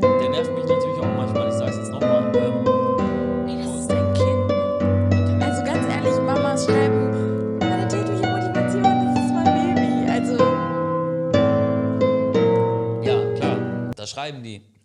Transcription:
0.02 C3 E3 B3 C5
0.37 B4
0.69 C5
1.02 A2 F#3 C4
1.35 D5
1.67 E5
2.01 B2 A3 C4 D#5
2.34 B4
2.66 C5
2.98 E2 G3 B3 G4
3.89 G2 G3 B3 D5
4.20 C5
4.49 D5
4.80 G2 E3 B3
5.11 E5
5.41 F#5
5.74 A2 E3 C4 E5
6.05 C5
6.36 D5
6.68 A2 F#3 C4 A4
7.61 A#2 F#3 E4 F#5
7.93 E5
8.23 F#5
8.55 B2 F#3 D4
8.84 G5
9.16 A5
9.45 B2 F3 D4 G5
9.76 E5
10.08 F5
10.38 C3 E3 C4 C5
11.33 A2 E3 C4 D5
12.01 C5
12.34 A#2 F#3 E4 A#4
13.06 G#4
13.42 B2 G3 E4 G4

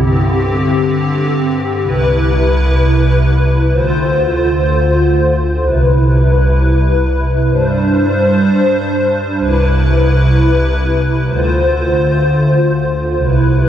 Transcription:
Already playing: G2 D3 C4 G4
1.83 C2 C3 E4 B4
3.72 D2 D3 F4 C5
5.61 C2 C3 E4 B4
7.50 G2 G3 D4 C5
9.39 C2 C3 E4 B4
11.28 D2 D3 F4 C5
13.17 C2 C3 E4 B4

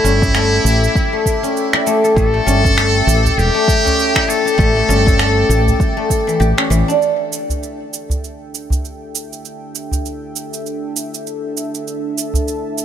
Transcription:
Already playing: A3 E4 A4 E5 G5 D6
0.04 G1 C#4, cabasa
0.22 C#4, kick, udu, cabasa
0.35 A3, finger snap, cabasa
0.65 A1, cabasa
0.84 cabasa
0.95 kick, cabasa
1.13 A3
1.26 kick, cabasa
1.43 C#4, cabasa
1.57 cabasa
1.73 E4, finger snap
1.87 A3, cabasa
2.04 A4, cabasa
2.16 A1 A3 A4, kick, cabasa
2.34 A3
2.46 G1 C#4, cabasa
2.64 C#4, kick, udu, cabasa
2.76 A3, finger snap, cabasa
3.07 A1, cabasa
3.25 udu, cabasa
3.37 E1 G4, cabasa
3.54 A3
3.68 kick, cabasa
3.85 C#4, udu, cabasa
3.99 cabasa
4.15 E4, finger snap, kick
4.28 A3 A4, cabasa
4.45 A4, cabasa
4.58 A1 A3, kick, cabasa
4.76 A3
4.88 G1 C#4, cabasa
5.06 C#4, kick, udu, cabasa
5.18 A3, finger snap, cabasa
5.49 A1, cabasa
5.68 udu, cabasa
5.80 kick, cabasa
5.97 A3
6.10 kick, cabasa
6.27 E3, cabasa
6.40 A1 G4, cabasa
6.58 C#4, finger snap
6.70 A1 E3, cabasa
6.88 D4, cabasa
7.01 D4 A4 E5 G5, cabasa
7.32 cabasa
7.50 udu, cabasa
7.63 cabasa
7.93 cabasa
8.10 udu, cabasa
8.24 cabasa
8.55 cabasa
8.70 udu, cabasa
8.85 cabasa
9.15 cabasa
9.33 cabasa
9.45 cabasa
9.75 cabasa
9.92 udu, cabasa
10.06 cabasa
10.36 cabasa
10.53 cabasa
10.66 cabasa
10.96 cabasa
11.14 cabasa
11.27 cabasa
11.57 cabasa
11.75 cabasa
11.86 A5, cabasa
12.18 cabasa
12.34 udu, cabasa
12.48 cabasa
12.78 cabasa

